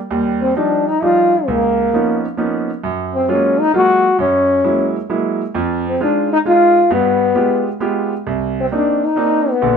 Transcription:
0.11 D#2 G3
0.42 C4
0.56 F3 G3 D4 D#4
0.87 D#4
1.02 F3 G3 D4 D#4 F4
1.48 C#2 A#3
1.93 F3 A#3 B3 C#4 D#4
2.37 F3 A#3 B3 C#4 D#4
2.84 F#2
3.15 C4
3.28 F#3 G#3 A#3 C#4 F4
3.60 D#4
3.74 F#3 G#3 A#3 F4 F#4
4.19 F#2 C#4
4.64 F#3 G#3 A#3 E4
5.10 F#3 G#3 A#3 E4
5.55 F2 F3
5.88 C4
6.00 G#3 D4 D#4 F4
6.33 D#4
6.45 G#3 D#4 F4
6.91 G2 B3
7.35 G#3 B3 F4 G4
7.80 G#3 B3 F4 G4
8.27 C2
8.60 C4
8.72 A#3 C4 D4 D#4
8.76 D4
9.05 D#4
9.16 A#3 C4 D4 D#4
9.50 B3
9.62 A#1 D3

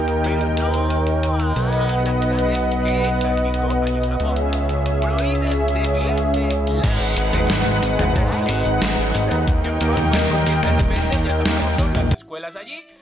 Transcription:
Already playing: D#2 D#3 D#4 A#4 G5
0.08 closed hi-hat
0.24 closed hi-hat
0.41 closed hi-hat
0.57 closed hi-hat
0.74 closed hi-hat
0.90 closed hi-hat
1.07 closed hi-hat
1.23 closed hi-hat
1.40 closed hi-hat
1.56 B1 B3 B4 D#5 F#5, closed hi-hat
1.73 closed hi-hat
1.89 closed hi-hat
2.06 closed hi-hat
2.22 closed hi-hat
2.39 closed hi-hat
2.55 closed hi-hat
2.72 closed hi-hat
2.88 closed hi-hat
3.05 closed hi-hat
3.21 closed hi-hat
3.37 closed hi-hat
3.54 closed hi-hat
3.70 closed hi-hat
3.87 closed hi-hat
4.03 closed hi-hat
4.20 C#2 C#3 C#4 G#4 E5, closed hi-hat
4.36 closed hi-hat
4.53 closed hi-hat
4.69 closed hi-hat
4.86 closed hi-hat
5.02 closed hi-hat
5.19 closed hi-hat
5.35 closed hi-hat
5.52 closed hi-hat
5.68 closed hi-hat
5.85 closed hi-hat
6.01 closed hi-hat
6.18 closed hi-hat
6.34 closed hi-hat
6.51 closed hi-hat
6.67 closed hi-hat
6.83 G#1 G#3 D#4 B4 F#5, kick, closed hi-hat, crash, shaker
7.00 G#1, closed hi-hat, shaker
7.17 G#1, closed hi-hat, shaker
7.33 G#1, closed hi-hat, mid tom, shaker
7.50 G#1, snare, closed hi-hat, shaker
7.66 G#1, closed hi-hat, shaker
7.83 G#1, open hi-hat, shaker
7.99 G#1, closed hi-hat, mid tom, shaker
8.16 G#2, kick, closed hi-hat, shaker
8.32 G#2, closed hi-hat, shaker
8.49 G#1, closed hi-hat, shaker
8.65 G#1, closed hi-hat, shaker
8.82 G#1, snare, closed hi-hat, shaker
8.98 G#1, closed hi-hat, shaker
9.15 G#1, open hi-hat, shaker
9.31 D#2, closed hi-hat, shaker
9.47 D#2 D#3 A#4 G5, kick, closed hi-hat, shaker
9.64 D#2, closed hi-hat, shaker
9.81 D#2, closed hi-hat, shaker
9.97 D#2, closed hi-hat, mid tom, shaker
10.13 D#2, snare, closed hi-hat, shaker
10.30 D#2, closed hi-hat, shaker
10.46 D#2, open hi-hat, shaker
10.63 D#2, closed hi-hat, mid tom, shaker
10.79 D#1, kick, closed hi-hat, shaker
10.96 D#1, snare, closed hi-hat, shaker
11.12 D#2, kick, closed hi-hat, shaker
11.29 D#2, closed hi-hat, shaker
11.45 D#2, snare, closed hi-hat, shaker
11.62 D#2, closed hi-hat, shaker
11.78 D#2, kick, open hi-hat, shaker
11.95 A#1, closed hi-hat, mid tom, shaker
12.11 B1 B3 B4 D#5 F#5, kick, closed hi-hat, shaker

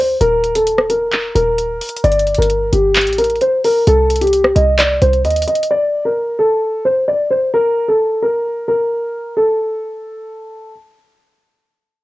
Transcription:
Already playing: D2 C5
0.21 D#1 A#4, closed hi-hat
0.44 closed hi-hat
0.55 A4, closed hi-hat
0.67 closed hi-hat
0.78 cross-stick
0.90 A#4, closed hi-hat
1.12 clap, closed hi-hat
1.35 D#1 A#4, closed hi-hat
1.58 closed hi-hat
1.81 closed hi-hat, open hi-hat
1.89 closed hi-hat
1.96 closed hi-hat
2.04 G1 D5, closed hi-hat
2.12 closed hi-hat
2.19 closed hi-hat
2.27 closed hi-hat
2.35 G1 A#4, closed hi-hat
2.42 closed hi-hat
2.50 closed hi-hat
2.73 G1 G4, closed hi-hat
2.96 clap, closed hi-hat
3.01 closed hi-hat
3.07 A1, closed hi-hat
3.13 closed hi-hat
3.19 A#4, closed hi-hat
3.24 closed hi-hat
3.30 closed hi-hat
3.36 closed hi-hat
3.41 C5, closed hi-hat
3.65 A#4, open hi-hat
3.87 C2 A4, closed hi-hat
4.10 closed hi-hat
4.16 closed hi-hat
4.21 G4, closed hi-hat
4.27 closed hi-hat
4.33 closed hi-hat
4.44 cross-stick
4.56 C2 D#5, closed hi-hat
4.79 D5, clap, closed hi-hat
5.02 C2 C5, closed hi-hat
5.13 closed hi-hat
5.25 D#2 D#5, closed hi-hat
5.30 closed hi-hat
5.36 closed hi-hat
5.42 closed hi-hat
5.47 D#5, closed hi-hat
5.55 closed hi-hat
5.63 closed hi-hat
5.71 D5
6.05 A#4
6.39 A4
6.85 C5
7.08 D5
7.31 C5
7.54 A#4
7.88 A4
8.22 A#4
8.68 A#4
9.37 A4

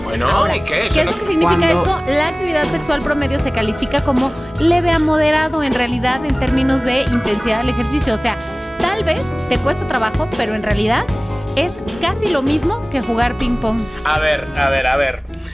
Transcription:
Already playing: F#3 A#3 E4 G#4 G#5
0.14 D#1, closed hi-hat
0.30 E1 E3 B3 E4 G#4 D#5, kick, closed hi-hat, muted conga
0.69 closed hi-hat, muted conga
0.91 B1, kick, closed hi-hat
1.08 G#4, snare, closed hi-hat, high conga
1.30 muted fingered electric bass stroke, closed hi-hat
1.47 E1, closed hi-hat
1.68 closed hi-hat
1.85 F#4, kick, closed hi-hat
2.23 closed hi-hat, muted conga
2.45 closed hi-hat
2.62 F#1 B5, snare, closed hi-hat, high conga
2.83 closed hi-hat
2.99 E3 B3 D#4 E4 G#4, closed hi-hat, high conga
3.22 E1, closed hi-hat
3.37 E1 E3 B3 G#4 D#5, kick, closed hi-hat, muted conga
3.78 closed hi-hat, muted conga
3.99 F#1, kick, closed hi-hat
4.16 D#6, snare, closed hi-hat, high conga
4.37 muted fingered electric bass stroke, closed hi-hat
4.55 G#1, closed hi-hat
4.76 closed hi-hat
4.93 kick, closed hi-hat
5.32 B5, snare, closed hi-hat
5.53 A#5, closed hi-hat
5.70 G#5, muted fingered electric bass stroke, snare, closed hi-hat, high conga
5.92 B1 F#5
6.08 E3 B3 D#4 G#4 E5 G#5, closed hi-hat, high conga
6.30 C2, kick, closed hi-hat
6.47 C#2 E3 C#4 E4 A#4 D#5, kick, closed hi-hat, muted conga
6.56 B4
6.69 closed hi-hat
6.86 closed hi-hat, muted conga
7.07 G#2, kick, closed hi-hat
7.24 G#4 A#5, snare, closed hi-hat, high conga
7.46 muted fingered electric bass stroke
7.63 C#2, closed hi-hat
7.84 closed hi-hat
8.01 E4, kick, closed hi-hat
8.23 closed hi-hat
8.39 closed hi-hat, muted conga
8.61 closed hi-hat
8.79 snare, closed hi-hat, high conga
9.00 D#2
9.16 F1 E3 C#4 D#4 B4, closed hi-hat, high conga
9.21 F#4
9.38 closed hi-hat
9.55 F#1 F#3 A#3 E4 F#4, kick, closed hi-hat, muted conga
9.64 G#4
9.76 closed hi-hat
9.94 closed hi-hat, muted conga
10.14 G#1, kick, closed hi-hat
10.32 snare, closed hi-hat, high conga
10.54 muted fingered electric bass stroke
10.71 A#1, kick, closed hi-hat
10.92 closed hi-hat
11.08 G#1 F#3 A#3 D#4 G#4, kick, closed hi-hat, low conga
11.15 C4
11.30 closed hi-hat
11.47 closed hi-hat
11.68 closed hi-hat
11.86 muted fingered electric bass stroke, snare, high conga
12.07 E1 A#4
12.25 G#4, snare, high conga
12.45 G1 F#4, snare
12.61 G#1 F#3 B3 D#4 G#4 G#5, kick, closed hi-hat, muted conga
12.84 closed hi-hat
13.01 F#4, closed hi-hat, muted conga
13.22 B1, kick, closed hi-hat
13.39 cross-stick, closed hi-hat, high conga
13.60 closed hi-hat
13.78 closed hi-hat
13.99 closed hi-hat
14.16 D#4, kick, closed hi-hat
14.38 muted fingered electric bass stroke, closed hi-hat
14.54 D#2 F#3 B3 D#4 G#4 A#5, cross-stick, closed hi-hat, muted conga
14.76 closed hi-hat

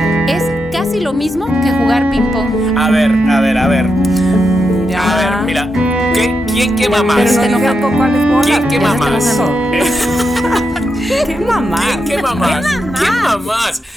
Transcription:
Already playing: E2 E3 D4
0.02 G#3
0.41 B4
0.76 G#3
1.12 D4
1.47 E2 C#4
1.82 C#4
2.17 A3 B3
2.53 A3 A4
2.89 A3
3.23 C#4
3.58 E2 F#3
3.96 C#4
4.33 A3
4.69 A4
5.04 A3
5.39 C#4
5.74 E2 B3
6.11 E4
6.46 A3 B3
6.81 G#3 G#4
7.17 B3
7.56 E4
7.91 E2 D4
8.28 E4
8.63 D3 C#4
8.97 B3 G#4
9.36 D4
9.71 E4
10.04 E2 B3
10.44 E4
10.78 A3 C#4
11.14 G#3
11.18 C#5
11.55 C#4
11.94 E4
12.31 E2 F#3
12.70 F#4
13.08 C#4
13.45 A4

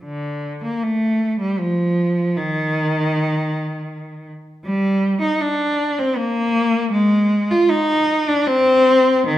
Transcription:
0.04 D3
0.64 A#3
0.83 A3
1.40 G3
1.59 F3
2.37 D#3
4.65 G3
5.22 D#4
5.41 D4
5.99 C4
6.17 A#3
6.92 G#3
7.51 F4
7.69 D#4
8.28 D4
8.47 C4
9.28 D#3

